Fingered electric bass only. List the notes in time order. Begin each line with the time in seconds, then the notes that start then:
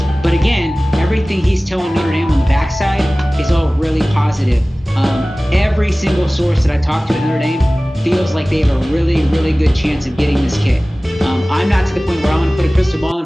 Already playing: C#2
0.24 C#2
0.42 A1
0.75 C#2
0.93 D2
1.26 E2
1.44 G2
1.95 F#2
2.29 C#2
2.47 E1
2.80 B1
2.98 C#2
3.49 D2
3.82 B1
4.01 G#1
4.34 G#1
4.52 E1
4.86 G#1
5.04 A1
5.37 B1
5.55 D2
6.07 C#2
6.40 G#1
6.58 D2
6.91 A2
7.09 B2
7.61 C3
7.95 A2
8.12 F#2
8.46 G1
8.63 A1
8.97 C#2
9.14 D2
9.49 D2
9.66 E1
10.18 C#2
10.53 G#1
10.70 A1
11.04 E2
11.22 F#2
11.73 G2
12.07 E2
12.24 C#2
12.58 C#2
12.76 A1